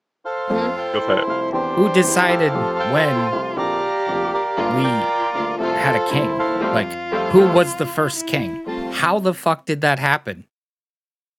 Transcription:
0.25 1.24 A4 medium
0.25 0.76 C5 soft
0.25 0.78 F5 medium
0.50 0.72 F2 medium
0.50 0.72 F3 medium
0.50 0.72 A3 medium
0.50 0.72 C4 medium
0.50 0.98 F4 medium
0.50 0.72 A4 medium
0.77 1.50 C5 medium
0.77 1.24 G5 medium
1.01 1.54 E4 medium
1.27 1.49 C2 soft
1.27 1.49 C3 soft
1.27 1.49 F3 soft
1.27 1.49 A3 soft
1.27 1.49 C4 soft
1.27 1.49 A4 soft
1.27 1.41 F5 medium
1.52 1.74 E2 medium
1.52 1.75 E2 medium
1.52 1.74 E3 medium
1.52 1.74 C4 soft
1.52 2.03 D4 medium
1.52 1.75 D4 soft
1.52 1.75 G4 medium
1.52 2.51 G4 medium
1.52 2.26 C5 medium
2.03 2.25 E2 medium
2.03 2.26 E2 medium
2.03 2.25 E3 soft
2.03 2.25 C4 soft
2.03 2.25 D4 soft
2.03 2.45 E4 medium
2.03 2.26 G4 soft
2.28 3.27 A4 medium
2.28 2.77 C5 medium
2.28 2.82 F5 medium
2.47 2.56 E4 medium
2.54 2.76 F2 medium
2.54 2.76 F3 medium
2.54 2.76 A3 medium
2.54 2.76 C4 medium
2.54 3.58 F4 medium
2.54 2.76 G4 medium
2.79 3.52 C5 medium
2.79 3.27 G5 medium
3.31 3.53 C2 soft
3.31 3.53 C3 soft
3.31 3.53 F3 soft
3.31 3.53 A3 soft
3.31 3.53 C4 soft
3.31 3.53 G4 soft
3.31 3.43 F5 medium
3.56 3.78 A#1 medium
3.56 3.78 A#2 medium
3.56 3.78 D3 medium
3.56 3.78 A#3 medium
3.56 3.78 C4 medium
3.56 3.78 F4 medium
3.56 4.59 G4 medium
3.56 4.32 D5 medium
3.56 4.33 F5 medium
3.56 4.30 A#5 medium
4.08 4.29 F1 medium
4.08 4.29 F1 soft
4.08 4.29 F2 medium
4.08 4.29 D3 soft
4.08 4.29 A#3 soft
4.08 4.29 C4 soft
4.08 4.29 F4 soft
4.33 4.82 A#4 medium
4.33 4.81 D5 medium
4.33 4.81 F5 medium
4.57 4.79 G1 medium
4.57 4.79 G2 medium
4.57 4.79 D3 medium
4.57 4.79 G3 medium
4.57 4.79 A#3 medium
4.57 5.59 F4 medium
4.57 4.79 F4 medium
4.83 5.55 A#4 medium
4.83 5.55 D5 medium
4.83 5.31 G5 medium
5.34 5.55 D2 medium
5.34 5.56 D2 soft
5.34 5.56 D3 soft
5.34 5.55 G3 soft
5.34 5.56 G3 soft
5.34 5.56 A#3 soft
5.34 5.56 F4 medium
5.34 5.56 F4 soft
5.34 5.47 F5 medium
5.58 5.81 C2 medium
5.58 5.81 C3 medium
5.58 5.81 F3 medium
5.58 5.81 A3 medium
5.58 5.81 C4 medium
5.58 5.81 F4 medium
5.58 6.08 F4 medium
5.58 6.11 A4 loud
5.58 6.32 A4 medium
5.62 6.37 C5 medium
6.10 6.32 C2 medium
6.10 6.32 C3 medium
6.10 6.32 G3 soft
6.10 6.31 A#3 medium
6.10 6.32 A#3 soft
6.10 6.32 C4 soft
6.10 6.62 E4 medium
6.10 6.32 E4 medium
6.36 6.61 D#2 medium
6.36 6.61 A4 medium
6.36 6.61 C5 medium
6.36 6.61 F5 medium
6.43 6.48 D2 soft
6.48 6.55 D#2 medium
6.55 6.61 E2 medium
6.61 6.80 F2 medium
6.61 6.77 F3 medium
6.61 6.77 G3 medium
6.61 6.77 A3 medium
6.61 6.77 C4 medium
6.61 8.14 F4 medium
6.61 6.79 A4 medium
6.61 6.79 C5 medium
6.61 6.79 F5 medium
7.12 7.31 F2 medium
7.12 7.28 F3 medium
7.12 7.28 G3 medium
7.12 7.29 G3 medium
7.12 7.28 A3 medium
7.12 7.28 C4 medium
7.12 7.29 A4 medium
7.12 7.29 C5 medium
7.12 7.29 F5 medium
7.37 7.56 F2 medium
7.37 7.54 F3 medium
7.37 7.54 G3 medium
7.37 7.54 A3 medium
7.37 7.54 C4 medium
7.37 7.56 A4 medium
7.37 7.56 C5 medium
7.37 7.56 F5 medium
8.16 8.63 E4 medium
8.66 8.88 F2 soft
8.66 8.87 G3 medium
8.66 8.88 G3 soft
8.66 8.87 A3 soft
8.66 8.88 A3 soft
8.66 8.91 C4 medium
8.66 8.87 F4 medium
8.66 8.91 A5 medium

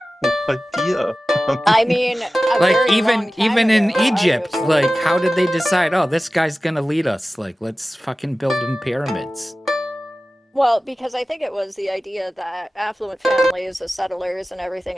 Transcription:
0.00 0.04 G5 medium
0.04 0.22 F5 medium
0.24 0.68 D5 medium
0.74 0.78 F5 medium
0.78 1.27 D5 medium
1.29 4.54 D3 medium
1.29 2.32 D5 medium
2.35 2.41 C5 medium
2.43 2.46 C5 medium
2.47 2.53 C5 medium
2.55 2.61 C5 medium
2.62 2.68 C5 medium
2.69 2.73 C5 medium
2.74 2.83 C5 medium
2.88 3.89 G4 medium
3.95 4.52 A4 medium
3.95 4.01 C5 soft
4.53 7.92 A2 medium
4.53 4.81 A4 medium
4.83 4.87 C5 medium
4.88 4.94 C5 soft
4.95 5.02 C5 soft
5.03 5.08 C5 soft
5.09 5.17 C5 soft
5.26 5.31 C5 soft
5.32 5.37 C5 soft
5.38 5.46 C5 soft
5.47 5.56 C5 soft
5.60 5.65 F5 soft
5.65 6.47 D5 medium
8.50 9.05 D5 medium
9.06 12.63 A2 soft
9.06 9.64 A4 medium
9.68 10.89 D5 medium
13.25 13.29 C5 medium
13.30 13.36 C5 medium
13.38 13.43 C5 medium
13.44 13.50 C5 medium

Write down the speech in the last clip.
no idea. I mean, a like very even long time even in Egypt, arguably. like how did they decide? Oh, this guy's gonna lead us. Like, let's fucking build him pyramids. Well, because I think it was the idea that affluent families, the settlers, and everything